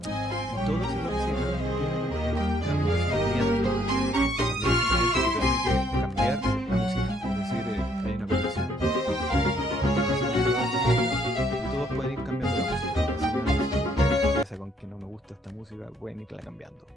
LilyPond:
<<
  \new Staff \with { instrumentName = "Violin section" } { \time 2/4 \key aes \major \tempo 4 = 117 aes''8 c'''8 g''8 bes''8 | aes''8 f''8 ees''4 | ees''8 g''8 d''8 f''8 | ees''8 des''8 c''8 c'''8 |
\key c \phrygian des'''8 ees'''8 f'''4 | e'''8 c'''8 c'''8 r8 | aes''8 c'''8 ges''8. aes''16 | g''4. r8 |
f''8 aes''8 ees''8 g''8 | f''8 ees''8 des''4 | ges''8 bes''8 f''4 | e''4 r4 |
f''8 aes''8 ees''8 g''8 | f''8 ees''8 des''4 | }
  \new Staff \with { instrumentName = "Violin section" } { \time 2/4 \key aes \major ees''8 aes''8 des''8 g''8 | ees''8 des''8 c''4 | bes'8 ees''8 aes'8 d''8 | bes'8 bes'8 aes'8 aes''8 |
\key c \phrygian bes''8 c'''8 des'''4 | c'''8 aes''8 g''8 r8 | f''8 aes''8 des''8. f''16 | e''4. r8 |
r4 c''4 | bes'4 aes'4 | ges'4 bes'8 aes'8 | g'4. r8 |
aes'4 g'4 | aes'4 bes'8 aes'8 | }
  \new Staff \with { instrumentName = "Viola section" } { \time 2/4 \key aes \major << { ees'8 f'8 g'4 | aes'4 aes'4 | g'4 aes'4 | g'2 |
\key c \phrygian g'8 g'8 g'8 g'8 | g'8 g'8 g'8 g'8 | f'8 f'8 ges'8 ges'8 | e'8 e'8 e'8 e'8 |
aes'16 aes'16 f'16 aes'16 g'16 g'16 ees'16 g'16 | f'16 f'16 des'16 f'16 f'16 f'16 des'16 f'16 | ges'16 ges'16 des'16 ges'16 ges'16 ges'16 des'16 ges'16 | g'16 g'16 e'16 g'16 g'16 g'16 e'16 g'16 |
aes'16 aes'16 f'16 aes'16 g'16 g'16 ees'16 g'16 | f'16 f'16 des'16 f'16 f'16 f'16 des'16 f'16 | } \\ { c'4 des'4 | c'4 c'4 | bes4 aes4 | bes2 |
des'8 des'8 des'8 des'8 | c'8 c'8 c'8 c'8 | c'8 c'8 des'8 des'8 | c'8 c'8 c'8 c'8 |
c'16 c'16 aes16 c'16 c'16 c'16 g16 c'16 | des'16 des'16 aes16 des'16 des'16 des'16 aes16 des'16 | des'16 des'16 bes16 des'16 des'16 des'16 bes16 des'16 | c'16 c'16 g16 c'16 c'16 c'16 g16 c'16 |
c'16 c'16 aes16 c'16 c'16 c'16 g16 c'16 | des'16 des'16 aes16 des'16 des'16 des'16 aes16 des'16 | } >> }
  \new Staff \with { instrumentName = "Cello section" } { \clef bass \time 2/4 \key aes \major aes8 c'8 g8 bes8 | aes8 f8 ees4 | ees8 g8 d8 f8 | ees8 des8 c8 c'8 |
\key c \phrygian des'8 ees'8 f'4 | e'8 c'8 c'8 r8 | aes8 c'8 ges8. aes16 | g4. r8 |
f,16 f,16 f,16 f,16 ees,16 ees,16 ees,16 ees,16 | des,16 des,16 des,16 des,16 des,16 des,16 des,16 des,16 | bes,16 bes,16 bes,16 bes,16 bes,16 bes,16 bes,16 bes,16 | c16 c16 c16 c16 c16 c16 c16 c16 |
f,16 f,16 f,16 f,16 ees,16 ees,16 ees,16 ees,16 | des,16 des,16 des,16 des,16 des,16 des,16 des,16 des,16 | }
  \new Staff \with { instrumentName = "Double bass section" } { \clef bass \time 2/4 \key aes \major aes,,4 bes,,4 | c,2 | ees,4 f,4 | g,,2 |
\key c \phrygian bes,,8 bes,,8 bes,,8 bes,,8 | c,8 c,8 c,8 c,8 | aes,,8 aes,,8 bes,,8 bes,,8 | c,8 c,8 c,8 c,8 |
f,,16 r16 f,,16 r16 ees,16 r16 ees,16 r16 | des,16 r16 des,16 r16 des,16 r16 des,16 r16 | bes,,16 r16 bes,,16 r16 bes,,16 r16 bes,,16 r16 | c,16 r16 c,16 r16 c,16 r16 c,16 r16 |
f,,16 r16 f,,16 r16 ees,16 r16 ees,16 r16 | des,16 r16 des,16 r16 des,16 r16 des,16 r16 | }
>>